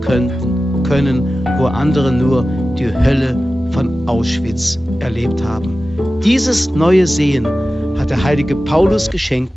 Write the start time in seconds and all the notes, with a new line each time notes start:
0.06 B1 C#5
0.42 F#3 B3
0.74 D3 F#3 B3
1.13 F#3 B3
1.46 F#2 F#5
1.84 F#3 B3
2.20 D3 F#3 B3
2.57 F#3 B3
2.95 E2 E5
3.33 G3 B3
3.73 E3 G3 B3
4.12 G3 B3
4.50 B2
4.88 G3 B3
5.24 E3 G3 B3 G4
5.61 G3 B3
5.98 D2 A4
6.37 A3 D4
6.73 F#3 A3 D4
7.09 A3 D4
7.45 A2 D5
7.82 A3 D4
8.16 F#3 A3 D4
8.51 A3 D4
8.86 A2 C#5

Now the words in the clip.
könnten, können, wo andere nur die Hölle von Auschwitz erlebt haben. Dieses neue Sehen hat der heilige Paulus geschenkt